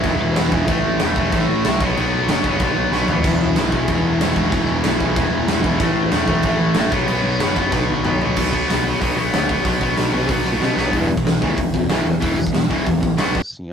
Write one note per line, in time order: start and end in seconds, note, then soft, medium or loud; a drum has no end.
0.04 0.18 E1 loud
0.04 0.35 E2 medium
0.04 0.35 B2 loud
0.04 0.36 E3 loud
0.04 kick loud
0.04 crash medium
0.20 0.35 E1 medium
0.36 0.51 E1 medium
0.36 0.51 E2 medium
0.36 0.51 B2 medium
0.36 0.50 E3 medium
0.36 snare loud
0.36 crash medium
0.51 0.67 E1 medium
0.51 0.67 E2 medium
0.51 0.67 B2 medium
0.51 0.67 E3 medium
0.51 kick loud
0.67 0.83 A1 loud
0.67 0.99 A2 loud
0.67 1.00 E3 medium
0.67 1.00 A3 loud
0.67 kick loud
0.67 crash medium
0.85 0.99 A1 medium
0.99 1.15 E1 medium
0.99 1.16 A2 medium
0.99 1.15 E3 medium
0.99 1.15 A3 medium
0.99 snare loud
0.99 crash medium
1.16 1.31 E1 medium
1.16 1.32 A2 medium
1.16 1.33 E3 medium
1.16 1.33 A3 loud
1.16 kick loud
1.32 1.47 A1 loud
1.32 1.63 A2 loud
1.32 1.64 E3 loud
1.32 1.64 A3 loud
1.32 kick loud
1.32 crash medium
1.49 1.63 A1 medium
1.64 1.81 C2 loud
1.64 1.79 A2 medium
1.64 1.80 E3 medium
1.64 1.80 A3 medium
1.64 snare loud
1.64 crash medium
1.80 1.95 B1 medium
1.80 1.97 B2 loud
1.80 1.96 F#3 loud
1.80 1.97 B3 loud
1.80 kick loud
1.97 2.11 B1 loud
1.97 2.29 B2 medium
1.97 2.29 F#3 medium
1.97 2.29 B3 loud
1.97 crash medium
2.14 2.28 B1 medium
2.28 2.43 F#1 medium
2.28 2.45 B2 medium
2.28 2.45 F#3 medium
2.28 2.46 B3 medium
2.28 snare loud
2.28 crash medium
2.44 2.59 F#1 medium
2.44 2.61 B2 medium
2.44 2.61 F#3 medium
2.44 2.61 B3 medium
2.44 kick loud
2.60 2.75 B1 loud
2.60 2.92 B2 medium
2.60 2.92 F#3 medium
2.60 2.93 B3 loud
2.60 kick loud
2.60 crash medium
2.76 2.90 B1 medium
2.91 3.06 B1 medium
2.91 3.08 B2 medium
2.91 3.09 F#3 medium
2.91 3.10 B3 medium
2.91 snare medium
3.07 3.25 D#2 medium
3.07 3.24 B2 medium
3.07 3.24 F#3 medium
3.07 5.80 B3 loud
3.07 floor tom loud
3.24 3.38 E1 loud
3.24 3.57 E2 loud
3.24 3.56 B2 loud
3.24 3.57 E3 loud
3.24 kick loud
3.24 splash medium
3.24 crash medium
3.41 3.55 E1 medium
3.56 3.71 B1 medium
3.56 3.73 E2 medium
3.56 3.72 B2 loud
3.56 3.72 E3 medium
3.56 snare loud
3.56 crash medium
3.72 3.87 B1 medium
3.72 3.88 E2 medium
3.72 3.88 B2 medium
3.72 3.89 E3 loud
3.72 kick medium
3.88 4.03 E1 loud
3.88 4.20 E2 loud
3.88 4.20 B2 loud
3.88 4.22 E3 loud
3.88 kick loud
3.88 crash medium
4.06 4.19 E1 medium
4.21 4.35 E1 loud
4.21 4.36 E2 medium
4.21 4.36 B2 medium
4.21 4.36 E3 medium
4.21 snare loud
4.21 crash medium
4.36 4.51 E1 medium
4.36 4.51 E2 medium
4.36 4.52 B2 medium
4.36 4.53 E3 loud
4.36 kick medium
4.52 4.67 E1 loud
4.52 4.83 E2 loud
4.52 4.84 B2 loud
4.52 4.85 E3 loud
4.52 kick loud
4.52 crash medium
4.70 4.84 E1 loud
4.84 4.99 B1 loud
4.84 5.00 E2 medium
4.84 4.99 B2 medium
4.84 4.99 E3 loud
4.84 snare loud
4.84 crash medium
5.00 5.15 B1 medium
5.00 5.15 E2 medium
5.00 5.16 B2 medium
5.00 5.17 E3 medium
5.00 kick medium
5.16 5.31 E1 loud
5.16 5.47 E2 loud
5.16 5.48 B2 loud
5.16 5.48 E3 loud
5.16 kick loud
5.16 crash medium
5.31 5.46 E1 medium
5.48 5.63 E1 loud
5.48 5.64 E2 medium
5.48 5.64 B2 medium
5.48 5.63 E3 loud
5.48 snare loud
5.48 crash medium
5.64 5.79 E1 medium
5.64 5.80 E2 medium
5.64 5.79 B2 medium
5.64 5.79 E3 loud
5.64 kick loud
5.79 5.95 A1 loud
5.79 6.11 A2 loud
5.79 6.11 E3 medium
5.79 6.12 A3 medium
5.79 kick loud
5.79 crash medium
5.96 6.10 A1 medium
6.12 6.27 E1 medium
6.12 6.27 A2 medium
6.12 6.27 E3 loud
6.12 6.26 A3 loud
6.12 snare loud
6.12 crash medium
6.27 6.42 E1 medium
6.27 6.43 A2 medium
6.27 6.44 E3 medium
6.27 6.44 A3 medium
6.27 kick medium
6.43 6.58 A1 loud
6.43 6.75 A2 loud
6.43 6.76 E3 loud
6.43 6.76 A3 loud
6.43 kick loud
6.43 crash medium
6.59 6.74 A1 medium
6.74 6.91 A1 loud
6.74 6.90 A2 medium
6.74 6.91 E3 medium
6.74 6.91 A3 loud
6.74 snare loud
6.74 crash medium
6.91 7.07 B1 medium
6.91 7.07 B2 loud
6.91 7.07 F#3 medium
6.91 7.07 B3 loud
6.91 kick loud
7.08 7.23 B1 loud
7.08 7.40 B2 medium
7.08 7.40 F#3 loud
7.08 7.39 B3 loud
7.08 crash medium
7.24 7.39 B1 medium
7.40 7.55 F#1 medium
7.40 7.55 B2 medium
7.40 7.56 F#3 medium
7.40 7.56 B3 loud
7.40 snare loud
7.40 crash medium
7.56 7.71 F#1 medium
7.56 7.71 B2 loud
7.56 7.71 F#3 medium
7.56 7.70 B3 medium
7.56 kick medium
7.71 7.87 B1 loud
7.71 8.04 B2 medium
7.71 8.04 F#3 loud
7.71 8.04 B3 loud
7.71 kick loud
7.71 snare medium
7.89 8.04 B1 medium
7.89 high tom medium
8.04 8.20 B1 medium
8.04 8.19 B2 medium
8.04 8.20 F#3 medium
8.04 8.20 B3 medium
8.04 mid tom loud
8.20 8.37 B1 medium
8.20 8.35 B2 medium
8.20 8.36 F#3 medium
8.20 8.36 B3 medium
8.20 floor tom medium
8.36 8.61 B1 loud
8.36 8.52 B2 medium
8.36 8.51 F#3 medium
8.36 8.51 B3 loud
8.36 kick loud
8.36 crash loud
8.51 8.68 B2 medium
8.51 8.68 F#3 medium
8.51 8.69 B3 loud
8.51 kick medium
8.68 8.93 B1 medium
8.68 8.85 B2 loud
8.68 8.85 F#3 loud
8.68 8.84 B3 loud
8.68 snare loud
8.68 open hi-hat medium
8.85 8.99 B2 medium
8.85 8.99 F#3 medium
8.85 9.01 B3 medium
9.00 9.13 B1 medium
9.00 9.16 B2 medium
9.00 9.15 F#3 loud
9.00 9.16 B3 loud
9.00 kick medium
9.00 open hi-hat medium
9.16 9.29 B1 medium
9.16 9.31 B2 medium
9.16 9.32 F#3 medium
9.16 9.33 B3 medium
9.32 9.57 D2 medium
9.32 9.48 B2 medium
9.32 9.47 F#3 medium
9.32 9.48 B3 medium
9.32 snare loud
9.32 open hi-hat medium
9.48 9.63 B2 medium
9.48 9.64 F#3 medium
9.48 9.65 B3 medium
9.48 kick medium
9.64 9.77 B1 loud
9.64 9.80 B2 loud
9.64 9.80 F#3 loud
9.64 9.79 B3 loud
9.64 kick loud
9.64 open hi-hat medium
9.80 9.93 B1 medium
9.80 9.96 B2 medium
9.80 9.96 F#3 medium
9.80 9.97 B3 loud
9.80 kick medium
9.97 10.09 B1 medium
9.97 10.13 B2 loud
9.97 10.12 F#3 loud
9.97 10.12 B3 loud
9.97 snare loud
9.97 open hi-hat medium
10.13 10.25 B1 medium
10.13 10.28 B2 medium
10.13 10.28 F#3 medium
10.13 10.28 B3 medium
10.29 10.41 B1 medium
10.29 10.45 B2 medium
10.29 10.44 F#3 loud
10.29 10.44 B3 loud
10.29 kick loud
10.29 open hi-hat medium
10.45 10.57 B1 medium
10.45 10.60 B2 medium
10.45 10.60 F#3 medium
10.45 10.61 B3 medium
10.60 10.73 B2 medium
10.60 10.77 B2 medium
10.60 10.76 F#3 medium
10.60 10.75 B3 loud
10.60 snare medium
10.76 10.89 B1 medium
10.76 10.92 B2 medium
10.76 10.93 F#3 medium
10.76 10.92 B3 medium
10.76 snare medium
10.92 11.15 E1 medium
10.92 11.08 E2 medium
10.92 11.08 B2 medium
10.92 11.09 E3 medium
10.92 kick loud
10.92 open hi-hat medium
11.09 11.24 E2 medium
11.09 11.24 B2 medium
11.17 kick medium
11.24 11.36 B1 medium
11.24 11.40 E2 medium
11.24 11.40 B2 medium
11.24 snare loud
11.24 open hi-hat soft
11.41 11.53 D2 medium
11.41 11.57 E2 medium
11.41 11.57 B2 medium
11.41 11.57 E3 medium
11.41 kick medium
11.57 11.69 E1 medium
11.57 11.73 E2 medium
11.57 11.73 B2 medium
11.57 kick loud
11.57 open hi-hat soft
11.74 11.86 E1 medium
11.74 11.88 E2 medium
11.74 11.88 B2 medium
11.74 kick medium
11.89 12.01 B1 medium
11.89 12.04 E2 medium
11.89 12.04 B2 medium
11.89 12.06 E3 medium
11.89 snare loud
11.89 open hi-hat medium
12.05 12.17 E1 medium
12.05 12.19 E2 medium
12.05 12.19 B2 medium
12.20 12.33 E1 medium
12.20 12.37 E2 medium
12.20 12.37 B2 medium
12.20 12.37 E3 loud
12.20 kick loud
12.20 open hi-hat medium
12.38 12.49 E1 medium
12.38 12.52 E2 medium
12.38 12.53 B2 medium
12.47 kick medium
12.53 12.76 E1 medium
12.53 12.69 E2 medium
12.53 12.69 B2 medium
12.53 snare loud
12.53 open hi-hat medium
12.70 12.85 E2 medium
12.70 12.85 B2 loud
12.70 12.86 E3 medium
12.70 kick medium
12.86 12.98 E1 loud
12.86 12.99 E2 medium
12.86 13.00 B2 medium
12.86 kick medium
12.86 open hi-hat medium
13.01 13.18 A1 medium
13.01 13.17 E2 medium
13.01 13.16 B2 medium
13.01 kick medium
13.17 13.37 B1 loud
13.17 13.34 B2 medium
13.17 13.34 F#3 medium
13.17 13.34 B3 medium
13.17 snare loud
13.17 open hi-hat medium
13.34 13.42 G1 medium
13.34 13.42 G2 medium
13.34 13.42 D3 medium
13.34 13.42 G3 medium
13.34 kick medium